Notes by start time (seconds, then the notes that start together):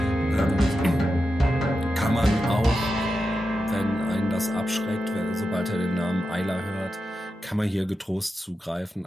Already playing: G#2 G#3 A#3 C4 D#4 G#4 A#4 C5 G#5 C6
0.21 D#2, low conga
0.38 floor tom, high conga
0.58 G#2, kick, snare, floor tom, low conga
0.79 floor tom, high conga
0.99 F2, floor tom, high conga, low conga
1.40 C3 G#3 A#3 D#4 G#4 C5, kick, floor tom
1.60 floor tom, high conga
2.02 floor tom
2.23 kick, snare
2.44 floor tom, mid tom
2.64 A1 A2 E3 G3 A3 C4 E4 A4 C5 E5 G5, kick, crash, high conga
2.68 C5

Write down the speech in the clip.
Ähm, genau. Kann man auch, äh, wenn einen das abschreckt, wenn, sobald er den Namen Isla hört, kann man hier getrost zugreifen.